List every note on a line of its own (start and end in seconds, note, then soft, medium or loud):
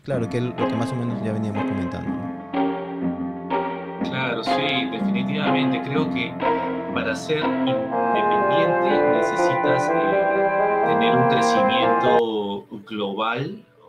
0.12 0.51 F2 soft
0.12 1.09 F2 soft
0.29 1.25 C3 soft
0.45 1.41 C4 soft
0.60 0.98 C4 soft
0.60 0.97 G#4 soft
0.60 0.92 G#4 soft
0.60 0.98 C5 soft
0.77 1.73 C5 soft
0.94 1.57 G#4 soft
1.10 1.48 C2 soft
1.10 2.06 F2 soft
1.26 2.09 C3 soft
1.43 2.09 C4 soft
1.58 1.95 C4 soft
1.58 1.90 G#4 soft
1.58 1.95 G#4 soft
1.58 1.95 C5 soft
1.74 2.09 C5 soft
1.91 2.09 G#4 soft
2.07 2.46 F2 soft
2.07 3.03 F2 soft
2.23 3.19 F3 soft
2.40 3.35 C#4 soft
2.55 2.92 C#4 soft
2.55 2.92 G4 soft
2.55 2.87 G4 soft
2.55 2.92 A#4 soft
2.71 3.67 A#4 soft
2.88 3.51 G4 soft
3.04 3.43 F2 soft
3.04 4.00 F2 soft
3.20 5.97 F3 soft
3.36 4.03 C#4 soft
3.52 3.89 C#4 soft
3.52 3.89 G4 soft
3.52 3.84 G4 soft
3.52 3.89 A#4 soft
3.69 4.03 A#4 soft
3.85 4.03 G4 soft
4.01 4.98 F2 soft
4.01 4.40 F2 soft
4.18 5.14 C3 soft
4.34 5.30 C4 soft
4.49 4.87 C4 soft
4.49 4.86 F4 soft
4.49 4.81 F4 soft
4.49 4.87 G#4 soft
4.67 5.62 G#4 soft
4.82 5.46 F4 soft
4.99 5.37 C2 medium
4.99 5.95 F2 soft
5.15 5.98 C3 soft
5.31 6.27 C4 soft
5.47 5.83 C4 soft
5.47 5.78 F4 soft
5.47 5.83 F4 soft
5.47 5.83 G#4 soft
5.63 5.97 G#4 soft
5.79 5.98 F4 soft
5.96 6.34 F2 medium
5.96 6.92 F2 soft
6.12 7.08 C3 soft
6.29 7.25 C4 soft
6.45 6.81 C4 soft
6.45 6.76 E4 soft
6.45 6.81 E4 soft
6.45 6.81 A#4 soft
6.61 7.57 A#4 soft
6.77 7.41 E4 soft
6.93 7.32 F2 medium
6.93 7.91 F2 soft
7.10 7.94 C3 soft
7.26 8.23 C4 soft
7.42 7.80 C4 soft
7.42 7.74 E4 soft
7.42 7.80 E4 soft
7.42 7.79 A#4 soft
7.59 7.94 A#4 soft
7.67 7.78 C4 medium
7.75 7.94 E4 soft
7.91 8.88 F2 soft
7.91 8.17 A#3 soft
7.91 9.83 F4 soft
7.91 8.91 C5 soft
7.91 8.92 G#5 soft
8.16 8.42 G#3 soft
8.25 8.72 C4 soft
8.41 8.64 G3 soft
8.41 9.89 F4 soft
8.57 8.91 C5 soft
8.65 8.89 F3 medium
8.74 8.92 C4 soft
8.90 9.89 F2 soft
8.90 9.14 D3 medium
8.90 9.87 B4 soft
8.90 11.82 G5 soft
9.06 9.89 F3 soft
9.14 9.25 E3 soft
9.22 9.70 D4 soft
9.39 9.50 F3 medium
9.39 10.34 G4 soft
9.54 9.89 B4 soft
9.64 9.74 D3 soft
9.71 9.89 D4 soft
9.87 10.83 E2 soft
9.87 10.11 E3 soft
9.87 11.78 E4 soft
9.87 12.19 C5 soft
10.03 10.99 E3 soft
10.12 10.23 G3 soft
10.19 10.66 C4 soft
10.35 10.47 G3 medium
10.35 11.32 G4 soft
10.52 11.48 C5 soft
10.60 10.86 G#3 medium
10.68 11.15 C4 soft
10.84 11.83 E2 soft
10.84 11.56 A#3 medium
11.00 11.83 E3 soft
11.16 11.64 C4 soft
11.33 11.84 G4 soft
11.49 12.19 C5 soft
11.57 11.68 C4 soft
11.65 12.13 C4 soft
11.81 12.19 F2 soft
11.81 11.93 A#3 medium
11.81 12.19 F4 soft
11.81 12.19 G#5 soft
11.98 12.19 C3 soft
12.06 12.17 G#3 soft
12.14 12.19 C4 soft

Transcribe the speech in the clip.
Claro, que es lo que más o menos ya veníamos comentando, ¿no? Claro, sí, definitivamente. Creo que para ser independiente necesitas eh, tener un crecimiento global